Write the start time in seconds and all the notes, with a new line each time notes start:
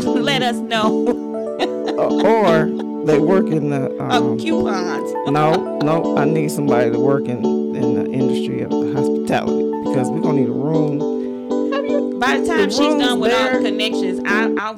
0.06 A3 D4 F#4 A4
0.82 A3 D4 F#4 A4
1.34 E5
1.47 D5
1.59 B4
1.85 A4
1.97 F#4
2.09 A3 D4 F#4 A4
2.48 A3 D4 F#4 A4
3.11 A3 D4 F#4 B4
4.13 A3 D4 F#4 A4
4.51 A3 D4 E4 B4
4.58 F#4
4.90 B5
5.15 A5
5.41 F#5
5.66 E5
5.92 D5
6.04 A3 D4 F#4 B4
6.16 A3 D4 F#4 A4
6.67 A3 D4 F#4 A4
6.93 A3 D4 F#4 A4
7.43 A3 D4 F#4 A4
7.82 A3 D4 F#4 A4
8.20 A3 D4 F#4 A4
8.71 A3 D4 F#4 A4
8.96 A3 D4 F#4 A4
9.47 A3 D4 F#4 A4
9.73 A5
9.85 A3 D4 F#4 B4
9.98 F#5
10.23 B3 D4 G4 A4
10.74 B3 D4 G4 B4
11.00 B3 D4 G4 A4
11.50 B3 D4 G4 B4
11.88 B3 D4 G4 B4
12.27 B3 D4 G4 G#4
12.34 A4
12.77 B3 D4 G4 B4
13.03 B3 D4 G4 A4
13.53 B3 D4 G4 B4
13.91 B3 D4 G4 A4
14.30 A3 D4 F#4 A4